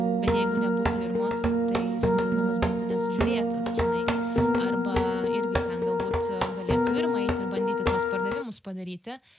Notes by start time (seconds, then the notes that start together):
Already playing: F#3 A#3
0.27 A#4, cajon bass, cajon slap
0.43 cajon slap
0.57 A#3, cajon slap
0.85 cajon bass, cajon slap
1.02 cajon slap
1.15 A#4, cajon slap
1.31 cajon slap
1.44 A#3, cajon bass, cajon slap
1.75 cajon slap
1.90 cajon slap
2.03 F#3 A#4, cajon bass
2.18 cajon slap
2.32 A#3
2.62 cajon bass, cajon slap
2.90 A#4, cajon slap
3.07 cajon slap
3.19 A#3, cajon bass, cajon slap
3.50 cajon slap
3.66 cajon slap
3.78 A#4, cajon bass, cajon slap
3.96 cajon slap
4.07 A#3, cajon slap
4.36 B3 A#4, cajon bass
4.55 cajon slap
4.67 cajon slap
4.94 A#4, cajon bass, cajon slap
5.13 cajon slap
5.24 A#4, cajon slap
5.55 cajon bass, cajon slap
5.72 cajon slap
5.82 A#4, cajon slap
6.00 cajon slap
6.11 A#4, cajon bass, cajon slap
6.41 cajon slap
6.58 cajon slap
6.69 B3 A#4, cajon bass
6.87 cajon slap
6.98 A#4, cajon slap
7.29 cajon bass, cajon slap
7.45 cajon slap
7.57 A#4, cajon slap
7.86 A#4, cajon bass, cajon slap
8.02 cajon slap
8.16 cajon slap
8.31 cajon slap